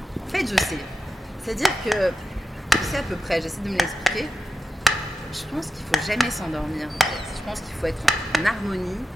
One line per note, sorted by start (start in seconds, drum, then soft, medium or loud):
0.58 finger snap loud
1.65 finger snap loud
1.92 finger snap medium
2.72 finger snap loud
3.80 finger snap loud
4.06 finger snap medium
4.87 finger snap loud
5.94 finger snap loud
6.21 finger snap medium
7.01 finger snap loud
8.08 finger snap loud
8.35 finger snap medium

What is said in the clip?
En fait, je sais. C'est-à-dire que je sais à peu près, j'essaie de me l'expliquer. Je pense qu'il faut jamais s'endormir, en fait. Je pense qu'il faut être en, harmonie